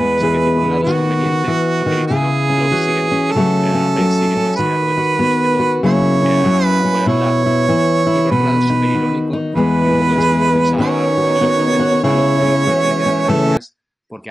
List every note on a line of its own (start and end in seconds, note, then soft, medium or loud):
0.00 0.85 E2 medium
0.00 0.21 E3 medium
0.00 0.82 G#3 medium
0.00 0.61 B3 soft
0.00 0.22 G#4 medium
0.00 0.80 B4 medium
0.22 0.81 E3 medium
0.22 0.82 G#4 medium
0.63 2.48 B3 medium
0.83 1.47 D#3 medium
0.83 2.04 F#4 medium
0.83 1.24 F#4 medium
1.25 2.07 F#4 medium
1.47 1.85 E3 medium
1.86 2.09 D#3 medium
2.07 2.72 C#3 medium
2.07 3.33 G#4 medium
2.11 2.71 E4 medium
2.50 3.11 C#4 medium
2.71 3.30 E3 medium
2.71 3.31 F#4 medium
3.11 3.37 C#4 medium
3.32 3.96 C#3 medium
3.32 4.56 A4 medium
3.36 3.98 F#3 medium
3.36 4.57 A3 medium
3.36 3.73 C#4 medium
3.36 3.98 F#4 medium
3.75 4.35 C#4 medium
3.98 4.58 F#3 medium
3.98 4.59 F#4 medium
4.37 4.56 C#4 medium
4.56 5.80 D#3 medium
4.56 4.97 F#4 medium
4.56 5.78 B4 loud
4.97 5.20 F#4 medium
5.19 5.79 B3 medium
5.19 5.59 F#4 medium
5.59 5.85 F#4 medium
5.83 6.45 C#3 medium
5.83 6.43 F#3 medium
5.83 7.05 A#3 medium
5.83 6.22 C#4 medium
5.83 6.44 E4 medium
5.83 6.66 C#5 loud
6.23 6.83 C#4 medium
6.44 7.04 F#3 medium
6.44 7.06 E4 medium
6.66 7.04 B4 loud
6.85 7.05 C#4 medium
7.06 7.69 B2 medium
7.06 7.45 E4 medium
7.06 8.32 C#5 loud
7.46 7.68 E4 medium
7.69 8.28 E3 medium
7.69 8.05 E4 medium
8.07 8.31 E4 medium
8.31 8.94 B2 medium
8.31 8.93 F#4 medium
8.31 9.32 B4 medium
8.70 9.32 D#4 medium
8.94 9.53 D#3 medium
8.94 9.53 F#4 soft
9.33 9.54 D#4 medium
9.54 10.80 E2 medium
9.54 10.16 E3 medium
9.54 10.79 G#3 medium
9.54 10.78 G#3 medium
9.54 9.93 B3 medium
9.54 10.79 E4 medium
9.54 10.17 G#4 medium
9.54 10.76 B4 loud
9.54 10.79 B4 medium
9.94 10.54 B3 medium
10.17 10.77 E3 medium
10.17 10.77 G#4 medium
10.55 10.77 B3 medium
10.79 12.01 D#3 medium
10.79 12.03 D#3 medium
10.79 11.40 B3 medium
10.79 12.03 B3 medium
10.79 12.42 C#4 medium
10.79 12.03 D#4 medium
10.79 11.16 F#4 medium
10.79 13.26 C#5 medium
10.79 12.01 C#5 loud
11.17 11.41 F#4 medium
11.41 12.01 B3 medium
11.41 11.78 F#4 medium
11.79 12.01 F#4 medium
12.03 12.66 C#3 medium
12.03 13.28 G#3 medium
12.03 12.67 E4 medium
12.03 13.30 C#5 loud
12.03 13.57 E5 medium
12.43 13.05 C#4 medium
12.67 13.29 E3 medium
12.67 13.26 F#4 medium
13.06 13.30 C#4 medium
13.28 13.57 C#3 medium
13.28 13.57 E3 medium
13.28 13.57 A3 medium
13.28 13.57 C#4 medium
13.28 13.57 A4 medium
13.28 13.57 C#5 medium